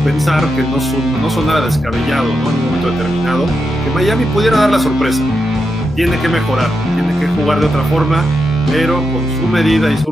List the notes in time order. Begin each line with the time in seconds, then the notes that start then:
Already playing: D1 D2 D3
0.14 snare
0.37 C2 C3 C4, snare, open hi-hat
0.90 open hi-hat
1.15 A1 A2 A3
1.41 kick, open hi-hat
1.66 D1 D2
1.93 D#1 D#2 D#3, kick, open hi-hat
2.44 snare, open hi-hat
2.70 F1 F2 F3
2.96 open hi-hat
3.47 D1 D2 D3, kick, open hi-hat
3.99 open hi-hat
4.27 snare
4.51 C2 C3 C4, snare, open hi-hat
5.04 open hi-hat
5.28 A1 A2 A3
5.55 kick, open hi-hat
5.80 D1 D2
6.06 D#1 D#2 D#3, kick, open hi-hat
6.33 A1 A2 A3
6.59 snare, open hi-hat
6.84 F1 F2 F3
7.11 open hi-hat
7.36 G#1 G#2 G#3
7.62 D1 D2 D3, kick, open hi-hat
8.15 open hi-hat
8.66 C2 C3 C4, snare, open hi-hat
9.18 open hi-hat
9.44 A1 A2 A3
9.70 kick, open hi-hat
9.96 D1 D2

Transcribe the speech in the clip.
pensar que no, no sonara descabellado, ¿no? En un momento determinado, que Miami pudiera dar la sorpresa. Tiene que mejorar, tiene que jugar de otra forma, pero con su medida y su